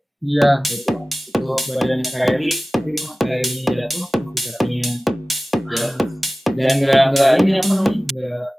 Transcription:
0.42 kick
0.65 open hi-hat
0.88 kick
1.11 open hi-hat
1.35 kick
1.58 open hi-hat
1.81 kick
2.04 open hi-hat
2.28 kick
2.51 open hi-hat
2.74 kick
2.97 open hi-hat
3.21 kick
3.44 open hi-hat
3.67 kick
3.91 open hi-hat
4.14 kick
4.37 open hi-hat
4.60 kick
4.84 open hi-hat
5.07 kick
5.30 open hi-hat
5.53 kick
5.77 open hi-hat
6.00 kick
6.23 open hi-hat
6.46 kick
6.70 open hi-hat
6.93 kick
7.16 open hi-hat
7.39 kick
7.63 open hi-hat
7.86 kick

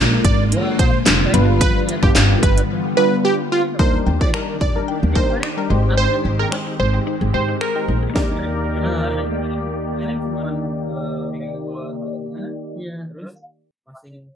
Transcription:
Already playing: A#1 D3 G#3 A#3 D4 F4 A#4
0.25 G#1 D5, kick, closed hi-hat
0.52 closed hi-hat
0.79 A#1 C5, kick, closed hi-hat
1.06 F1, snare, clap, closed hi-hat
1.33 G1 G3 B3 D4 F4 B4, closed hi-hat
1.61 B4, kick, closed hi-hat
1.89 closed hi-hat
2.03 G1 G3 B3 D4 F4 G4, kick
2.15 G1, snare, clap, closed hi-hat
2.43 G1 B4, kick, closed hi-hat
2.58 closed hi-hat
2.97 G3 B3 D4 F4 B4
3.25 G4
3.52 F4
3.79 D#2 D#3 G3 A#3 D4 D#4 G4 A#4 C5, kick
4.06 D#2 G5
4.21 D#4 D5, kick
4.34 G3 D4 D#4 A#4, finger snap
4.61 F2 D#4 D5, kick
4.75 G3 D4 D#4 A#4
4.88 G5
5.03 D#2
5.15 D#3 G3 D4 D#4 A#4 C5, kick
5.30 G5
5.43 D#4, finger snap
5.57 G3 D4 D#4 A#4
5.70 G#1 G#3 C4 D#4 G4 C5 G5
5.97 C5
6.25 G#1
6.39 G#4 A#4
6.52 G#3 D#4 G4 C5 G5, finger snap
6.67 D#4
6.79 G#1 G#4 C5
6.93 G#3 D#4 G4 C5 G5
7.07 D#4
7.21 G#1 G#4
7.33 G#2 G#3 D#4 G4 C5 G5
7.48 D#4
7.61 G#4 A#4, finger snap
7.75 G#3 D#4 G4 C5 G5
7.88 A#1 D#4
8.03 G#4
8.10 A#3 D4
8.15 D#2 D#3 A#3 D#4 G4 A#4 D5, kick, snare
8.22 G4

